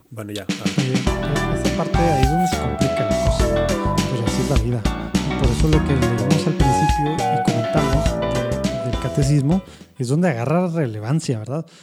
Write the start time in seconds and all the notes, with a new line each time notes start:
0.49 snare
0.65 snare
0.78 snare
0.94 snare
1.06 E1 G3 E4 F#4 D5, muted clean electric guitar stroke, kick, closed hi-hat
1.23 G3 D4 F#4
1.35 G3 D4 E4 F#4 G4 D5, closed hi-hat
1.52 B1, muted clean electric guitar stroke
1.65 snare, closed hi-hat
1.82 muted clean electric guitar stroke
1.94 G1 G3 D4 F#4 G5, kick, open hi-hat
2.11 muted clean electric guitar stroke
2.23 F#5, kick, closed hi-hat
2.40 muted clean electric guitar stroke
2.52 D2 G3 D4 F#4 E5, closed hi-hat
2.69 muted clean electric guitar stroke
2.81 E2, muted clean electric guitar stroke, snare, closed hi-hat
2.97 G3 D4 F#4
3.10 B1 G3 D4 F#4, open hi-hat
3.27 D#1, muted clean electric guitar stroke, kick
3.39 E1 G3 E4 F#4 A4 D5, muted clean electric guitar stroke, kick, closed hi-hat
3.56 G3 D4 F#4
3.68 G3 D4 E4 F#4 G4 B4 D5, closed hi-hat
3.85 G1, muted clean electric guitar stroke
3.98 snare, closed hi-hat
4.14 muted clean electric guitar stroke
4.26 B1 G3 D4 F#4, open hi-hat
4.43 muted clean electric guitar stroke
4.56 kick, closed hi-hat
4.72 muted clean electric guitar stroke
4.85 A1 G3 D4 F#4, kick, closed hi-hat
5.01 muted clean electric guitar stroke
5.14 B1, muted clean electric guitar stroke, snare, closed hi-hat
5.31 G3 D4 F#4
5.44 D2, muted clean electric guitar stroke, kick, open hi-hat
5.60 muted clean electric guitar stroke, kick
5.72 D#2 F#3 D#4 F4 C#5, muted clean electric guitar stroke, kick, closed hi-hat
5.89 F#3 C#4 F4
6.02 F#3 C#4 D#4 F4 F#4 C#5, closed hi-hat
6.18 G2, muted clean electric guitar stroke, closed hi-hat
6.31 snare, closed hi-hat
6.48 muted clean electric guitar stroke
6.60 F#2 F#3 C#4 F4 G#5, kick, open hi-hat
6.77 muted clean electric guitar stroke
6.89 muted clean electric guitar stroke, kick, closed hi-hat
7.06 F#3 C#4 F4
7.18 A#2 F#3 C#4 F4 F#5, closed hi-hat
7.35 muted clean electric guitar stroke
7.47 D#3 E5, muted clean electric guitar stroke, snare, closed hi-hat
7.64 F#3 C#4 F4
7.76 A1 A3 C4 G4 A4 B4, open hi-hat
7.84 B4
7.93 G#1, muted clean electric guitar stroke, kick
8.06 A1 D5, muted clean electric guitar stroke, kick, closed hi-hat
8.22 C4 G4 B4
8.35 A3 C4 G4 B4 C5, closed hi-hat
8.51 C2, muted clean electric guitar stroke, closed hi-hat
8.64 E5, snare, closed hi-hat
8.80 muted clean electric guitar stroke
8.93 E2 C4 G4 B4, kick, open hi-hat
9.10 muted clean electric guitar stroke
9.22 A2, kick, closed hi-hat
9.38 muted clean electric guitar stroke
9.51 A2 C4 G4 B4, kick, closed hi-hat
9.67 D2, muted clean electric guitar stroke
9.80 E2, muted clean electric guitar stroke, snare, closed hi-hat
9.96 C4 G4 B4
10.09 G1 C4 G4 B4, kick, open hi-hat
10.25 G#1, muted clean electric guitar stroke, kick, closed hi-hat